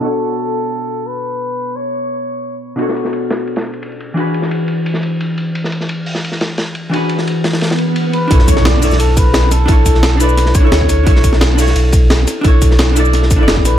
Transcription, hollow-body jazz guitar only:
\new Staff \with { instrumentName = "Hollow-body jazz guitar" } { \time 4/4 \key b \dorian \tempo 4 = 174 <b, d' e' fis' a' cis''>1~ | <b, d' e' fis' a' cis''>1 | <b, d' e' fis' a' cis''>1 | <e d' fis' gis' b'>1~ |
<e d' fis' gis' b'>1 | <e d' fis' gis' b'>1 | <d' e' a' cis''>4. <d' e' a' cis''>2~ <d' e' a' cis''>8 | <d' e' a' cis''>4. <d' e' a' d''>4~ <d' e' a' d''>16 <d' e' a' cis''>4~ <d' e' a' cis''>16 |
<d' e' a' cis''>4. <d' e' a' cis''>2~ <d' e' a' cis''>8 | <d' e' a' cis''>4. <d' e' a' d''>4~ <d' e' a' d''>16 <d' e' a' d''>4~ <d' e' a' d''>16 | }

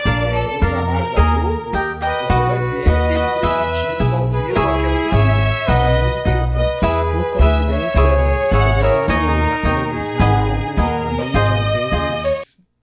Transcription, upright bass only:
\new Staff \with { instrumentName = "Upright bass" } { \clef bass \time 2/4 \key gis \minor \tempo 4 = 106 ais,,4 eis,4 | dis,4 dis,4 | b,,4 dis,4 | e,4 b,,4 |
cis,4 gis,,4 | b,,4 b,,4 | e,4 d,4 | cis,4 gis,,4 |
dis,4 dis,4 | gis,,4 dis,4 | \key aes \major aes,,4 ees,4 | }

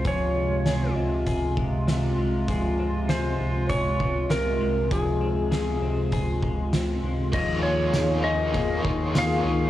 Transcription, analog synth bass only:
\new Staff \with { instrumentName = "Analog synth bass" } { \clef bass \time 4/4 \key des \lydian \tempo 4 = 99 des,4. des,2 c,8 | des,4. des,4. c,8 c,8 | des,4. des,2 des,8 | ees,2~ ees,8 ees,4 des,8 | }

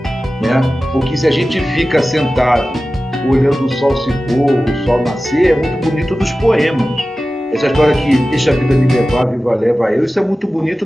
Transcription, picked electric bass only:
\new Staff \with { instrumentName = "Picked electric bass" } { \clef bass \time 4/4 \key b \minor \tempo 4 = 156 b,,8 b,,8 b,8 e,4 d,4 r8 | b,,4. d,4. d,8 b,,8 | b,,8 b,,8 b,8 ais,4 cis,4 r8 | b,,4. d,8 d,8 b,,8 cis,8 a,,8 |
b,,8 b,,8 b,8 b,,8 r2 | b,,8 b,,8 d,8 b,,8 b,8 b,,8 cis,8 a,,8 | }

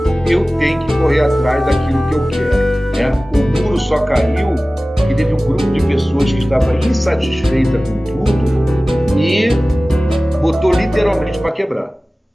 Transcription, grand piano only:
\new Staff \with { instrumentName = "Grand piano" } { \time 4/4 \key g \major \tempo 4 = 146 << { r1 | r2. e''8 a''8 | r4 fis''8 ees''8 e''8 fis''8 d''8 c''8 | cis''8 b'8 a'8 aes'8 g'4. r8 |
r2. r8 a'8 | \tuplet 3/2 { g'8 a'8 g'8 } fis'8 b'8 c''8 e'8 g'8 b'8 | c''8 cis''8 d''8 e''8 fis''8 d''8 c''8 bes'8 | } \\ { <e' a' b' g''>2. <e' a' b' a''>4 | <d' g' b' e''>2 <d' b' fis''>2 | <a b e'>4. r2 r8 | r4. <g b cis' fis'>4. <g b cis' fis'>4 |
r4. <fis c' e'>2~ <fis c' e'>8 | <e b d'>4. r8 <e b d'>8 r4. | <fis c' e'>1 | } >> }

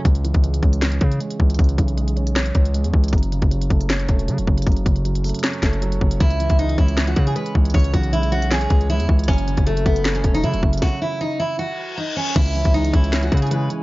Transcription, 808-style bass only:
\new Staff \with { instrumentName = "808-style bass" } { \clef bass \time 4/4 \key cis \minor \tempo 4 = 156 cis,8. cis,8. cis,4 cis8 r8 cis,8 | cis,8 b,,2 cis,8. e,16 cis,8 | fis,,8. fis,,8. fis,,4 e,,8 cis16 e,,16 fis,,8 | fis,,8 fis,,4~ fis,,16 r8. fis,,4 fis,,8 |
cis,8. cis,8. cis,4 cis8 r8 cis,8 | cis,8 b,,2 cis,8. e,16 cis,8 | fis,,8. fis,,8. fis,,4 e,,8 cis16 e,,16 fis,,8 | r1 |
cis,8. cis,8. cis,4 cis4 r8 | }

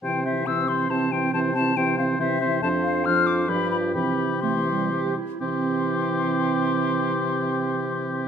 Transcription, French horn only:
\new Staff \with { instrumentName = "French horn" } { \clef bass \time 3/4 \key c \major \tempo 4 = 129 e8 e8 e8 e8 e8 e8 | e8 e8 e8 e8 e8 e8 | f4 f4 f4 | e4 e4. r8 |
e2.~ | e2. | }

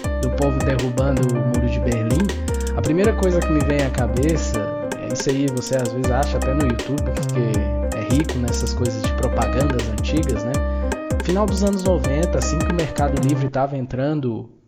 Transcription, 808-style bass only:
\new Staff \with { instrumentName = "808-style bass" } { \clef bass \time 4/4 \key c \minor \tempo 4 = 160 c,4. c,8 r8 c,8 c4 | c,4 r8 c,8 ees,8 c,8. g,16 r8 | c,4. c,4 c,8 c,4 | r1 |
c,4. c,8 r8 c,8 c4 | c,4 r8 c,8 ees,8 c,8. g,16 r8 | c,4. c,4 c,8 c,8 r8 | c,4 r8 c,4 c,8 r8 c,8 |
c,4. c,8 r8 c,8 c4 | }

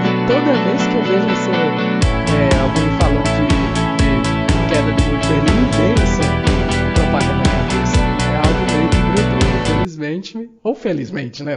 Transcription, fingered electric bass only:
\new Staff \with { instrumentName = "Fingered electric bass" } { \clef bass \time 4/4 \key b \minor \tempo 4 = 122 r1 | a,,8 a,,8 a,,8 a,,8 a,,8 a,,8 a,,4 | a,,8 a,,8 a,,8 a,,8 a,,8 a,,8 g,,8 a,,8 | e,,8 e,,8 e,,8 e,,8 e,,8 e,,8 e,,8 b,,8 |
b,,8 b,,8 b,,8 b,,8 b,,8 b,,8 a,,8 gis,,8 | }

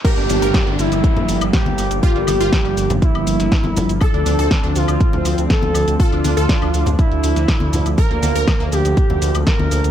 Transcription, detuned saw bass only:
\new Staff \with { instrumentName = "Detuned saw bass" } { \clef bass \time 4/4 \key g \dorian \tempo 4 = 121 r16 g,,16 g,,16 g,,16 r16 g,,16 g,,16 g,,16 r16 g,,16 g,,16 g,,16 r16 g,,16 g,,16 g,,16 | r16 g,,16 g,,16 g,,16 r16 g,,16 g,,16 g,,16 r16 g,,16 g,,16 g,,16 r16 g,,16 g,,16 g,,16 | r16 d,16 d,16 d,16 r16 d,16 d,16 d,16 r16 d,16 d,16 d,16 r16 d,16 d,16 d,16 | r16 d,16 d,16 d,16 r16 d,16 d,16 d,16 r16 d,16 d,16 d,16 r16 d,16 d,16 d,16 |
r16 d,16 d,16 d,16 r16 d,16 d,16 d,16 r16 d,16 d,16 d,16 r16 d,16 d,16 d,16 | }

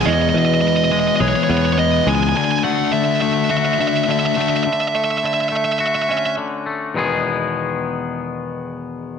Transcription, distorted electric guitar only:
\new Staff \with { instrumentName = "Distorted electric guitar" } { \time 4/4 \key e \major \tempo 4 = 104 <e gis b e'>8 <e gis b e'>8 <e gis b e'>8 <e gis b e'>8 <e gis b e'>8 <e gis b e'>8 <e gis b e'>8 <e gis b e'>8 | <d a d' fis'>8 <d a d' fis'>8 <d a d' fis'>8 <d a d' fis'>8 <d a d' fis'>8 <d a d' fis'>8 <d a d' fis'>8 <d a d' fis'>8 | r1 | r1 | }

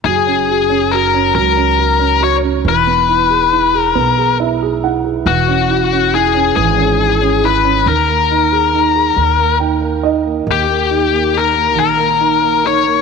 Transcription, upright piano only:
\new Staff \with { instrumentName = "Upright piano" } { \time 6/8 \key fis \mixolydian \tempo 4. = 46 << { r2. | r2 e''8 fis''8 | r2. | r2 g''8 dis''8 |
r2. | } \\ { fis16 cis'16 fis'16 cis'16 fis'16 cis'16 fis16 cis'16 fis'16 cis'16 fis'16 cis'16 | e16 b16 e'16 gis'16 e'16 gis'16 b16 gis'16 e'16 gis'16 e'16 gis'16 | e16 cis'16 e'16 cis'16 e'16 cis'16 e16 cis'16 e'16 cis'16 e'16 cis'16 | dis16 ais16 dis'16 gis'16 dis'16 gis'16 dis16 ais16 dis'16 ais16 dis'16 ais16 |
dis16 ais16 dis'16 ais16 dis'16 ais16 dis16 ais16 dis'16 ais16 dis'16 ais16 | } >> }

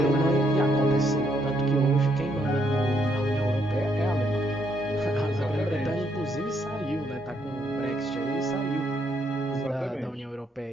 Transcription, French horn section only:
\new Staff \with { instrumentName = "French horn section" } { \time 4/4 \key cis \minor \tempo 4 = 99 dis'2 cis'4 r4 | bis4. dis'8 bis2 | a4 gis2~ gis8 r8 | cis'1 | }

